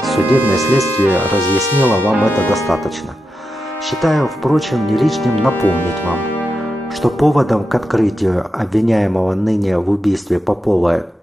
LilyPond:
<<
  \new Staff \with { instrumentName = "Trumpet" } { \time 4/4 \key ees \major \tempo 4 = 53 c''4 bes'4 aes'8 r8 ees'4 | g'1 | }
  \new Staff \with { instrumentName = "Trumpet" } { \time 4/4 \key ees \major aes'4 g'4 ees'8 r8 c'4 | g1 | }
  \new Staff \with { instrumentName = "French horn" } { \time 4/4 \key ees \major c'8 r4. c'8 r4. | bes1 | }
  \new Staff \with { instrumentName = "Trombone" } { \clef bass \time 4/4 \key ees \major aes8 r4. aes8 r4. | g1 | }
  \new Staff \with { instrumentName = "Tuba" } { \clef bass \time 4/4 \key ees \major ees,4 r4 ees,4 r4 | ees,1 | }
>>